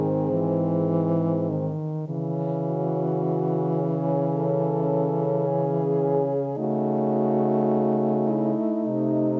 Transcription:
Already playing: G#2 D#3 C4 G#4
0.32 E3
1.50 D#3
2.08 C#3 E3 C#4
2.67 F#4
3.81 G#4
4.36 A4
5.46 G#4
6.57 C#3 A3 D#4 F#4
8.29 E4
8.85 C3 D#4

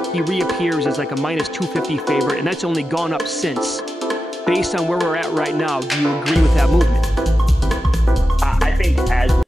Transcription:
Already playing: C4 A4 B4 G5
0.04 closed hi-hat
0.18 cross-stick
0.27 open hi-hat
0.41 C4 E4 G4 B4, closed hi-hat
0.49 cross-stick, closed hi-hat
0.72 open hi-hat
0.86 C4 E4 G4 B4
0.94 D4, closed hi-hat
1.17 open hi-hat
1.40 C5, cross-stick, closed hi-hat
1.62 E5, open hi-hat
1.76 C4 E4 F#4 B4, closed hi-hat
1.85 closed hi-hat
1.98 cross-stick
2.07 C4 E4 F#4 B4, open hi-hat
2.21 closed hi-hat
2.30 cross-stick, closed hi-hat
2.52 F4, open hi-hat
2.75 closed hi-hat
2.97 A4, open hi-hat
3.18 G5, cross-stick, closed hi-hat
3.42 open hi-hat
3.56 C4 E4 G4 A4, closed hi-hat
3.65 closed hi-hat
3.79 cross-stick
3.88 open hi-hat
4.01 C4 E4 G4 A4, closed hi-hat
4.10 cross-stick, closed hi-hat
4.33 open hi-hat
4.47 D4 F4 A4 B4
4.55 B4, closed hi-hat
4.78 open hi-hat
5.01 cross-stick, closed hi-hat
5.14 cross-stick
5.23 open hi-hat
5.37 D4 F4 A4 B4, closed hi-hat
5.46 closed hi-hat
5.59 cross-stick
5.68 open hi-hat
5.82 closed hi-hat
5.91 clap
6.05 D4 F4 A4 B4
6.27 clap
6.36 A1 C4 E4 G4 B4, kick, closed hi-hat, crash, shaker
6.50 shaker
6.58 open hi-hat, shaker
6.72 A1, shaker
6.81 cross-stick, closed hi-hat, shaker
6.95 shaker
7.03 G1, cross-stick, open hi-hat, shaker
7.17 C4 E4 G4 B4, cross-stick, closed hi-hat, shaker
7.26 A1, closed hi-hat, shaker
7.39 high woodblock, shaker
7.48 kick, open hi-hat, shaker
7.62 G1 C4 E4 G4 B4, closed hi-hat, shaker
7.71 cross-stick, closed hi-hat, shaker
7.85 kick, high woodblock, shaker
7.94 A1, cross-stick, open hi-hat, shaker
8.07 C4 E4 G4 B4, shaker
8.16 D1 E4, closed hi-hat, shaker
8.29 C5, high woodblock, shaker
8.39 open hi-hat, shaker
8.53 D1, shaker
8.61 cross-stick, closed hi-hat, shaker
8.75 shaker
8.84 C2, open hi-hat, shaker
8.98 C4 E4 F#4 B4, closed hi-hat, shaker
9.06 D1, closed hi-hat, shaker
9.20 shaker
9.29 C4 E4 F#4 B4, kick, open hi-hat, shaker

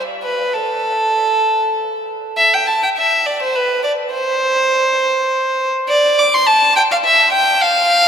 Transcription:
0.23 B4
0.53 A4
2.37 E5
2.54 G5
2.67 A5
2.83 G5
2.97 E5
3.26 D5
3.43 C5
3.56 B4
3.84 D5
4.12 C5
5.89 D5
6.19 D6
6.34 C6
6.47 A5
6.76 G5
6.91 F5
7.05 E5
7.33 G5
7.61 F5

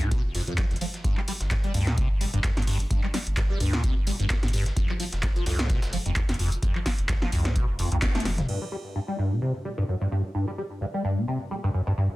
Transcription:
Already playing: C2
0.01 A2, closed hi-hat
0.11 B2, kick, closed hi-hat, tambourine
0.24 F1
0.35 F2, open hi-hat, tambourine
0.47 F2, closed hi-hat
0.58 F3, kick, snare, clap, closed hi-hat, tambourine
0.71 F1 E2, snare, closed hi-hat
0.76 closed hi-hat
0.81 F3, open hi-hat, tambourine
0.94 snare, closed hi-hat
1.04 G1 G2, kick, closed hi-hat, tambourine
1.17 G3, clap
1.28 G3, open hi-hat, tambourine
1.40 G1, snare, closed hi-hat
1.51 G2, kick, snare, clap, closed hi-hat, tambourine
1.64 G3, closed hi-hat
1.74 D2 G2, open hi-hat, tambourine
1.87 B2, snare, closed hi-hat
1.97 C3, kick, closed hi-hat, tambourine
2.10 G1
2.21 G3, open hi-hat, tambourine
2.34 G1 G2, closed hi-hat
2.44 F#2, kick, snare, clap, closed hi-hat, tambourine
2.57 G1 G2, snare, closed hi-hat
2.62 closed hi-hat
2.67 G2, open hi-hat
2.80 closed hi-hat
2.90 G1 G2, kick, closed hi-hat, tambourine
3.03 G3, clap
3.14 G3, snare, open hi-hat, tambourine
3.27 G1, closed hi-hat
3.37 G2, kick, snare, clap, closed hi-hat, tambourine
3.50 G3
3.60 D2 G2, open hi-hat, tambourine
3.73 B2, snare, closed hi-hat
3.84 C3, kick, closed hi-hat, tambourine
3.96 G1
4.07 G3, open hi-hat, tambourine
4.20 G1 G2, closed hi-hat
4.30 F#2, kick, snare, clap, closed hi-hat, tambourine
4.43 G1 G2, snare, closed hi-hat
4.48 closed hi-hat
4.53 G2, open hi-hat, tambourine
4.66 snare, closed hi-hat
4.76 F1 F2, kick, closed hi-hat, tambourine
4.89 F3, clap
5.00 F3, open hi-hat, tambourine
5.12 F1, snare, closed hi-hat
5.23 F2, kick, snare, clap, closed hi-hat, tambourine
5.36 F3, closed hi-hat
5.46 C2 F2, snare, open hi-hat, tambourine
5.59 A2, snare, closed hi-hat, tambourine
5.70 B2, kick, snare, closed hi-hat, tambourine
5.82 F1, snare, tambourine
5.93 F3, open hi-hat, tambourine
6.06 F1 F2, closed hi-hat
6.16 E2, kick, clap, closed hi-hat, tambourine
6.29 F1 F2, snare, closed hi-hat, tambourine
6.34 closed hi-hat
6.39 F2, open hi-hat
6.52 closed hi-hat, tambourine
6.62 F1 F2, kick, closed hi-hat, tambourine
6.75 F3, clap
6.86 F3, kick, snare, open hi-hat, tambourine
6.98 F1, closed hi-hat
7.09 F2, kick, snare, clap, closed hi-hat, tambourine
7.22 F3, snare
7.32 C2 F2, open hi-hat, tambourine
7.45 A2, snare, closed hi-hat
7.56 B2, kick, closed hi-hat, tambourine
7.68 F1
7.79 F2, open hi-hat, tambourine
7.92 C2 F2, closed hi-hat
8.02 F1, kick, snare, clap, closed hi-hat, tambourine
8.15 F1 A3, snare, closed hi-hat
8.20 closed hi-hat
8.25 F2, snare, open hi-hat, high tom, tambourine
8.38 F2, snare, closed hi-hat, mid tom
8.49 G2, crash
8.61 G3
8.72 G3
8.85 snare
8.95 G2
9.08 G3, closed hi-hat
9.19 G2
9.31 B2
9.42 C3
9.65 G3
9.78 G2
9.88 F#2, tambourine
10.01 G2
10.11 G2, open hi-hat
10.35 G2, tambourine
10.48 G3
10.58 G3, tambourine
10.81 G2, tambourine
10.94 G3
11.05 G2
11.17 B2
11.28 C3, tambourine
11.51 G3, tambourine
11.64 G2
11.74 F#2, tambourine
11.87 G2, snare
11.97 G2
12.10 snare

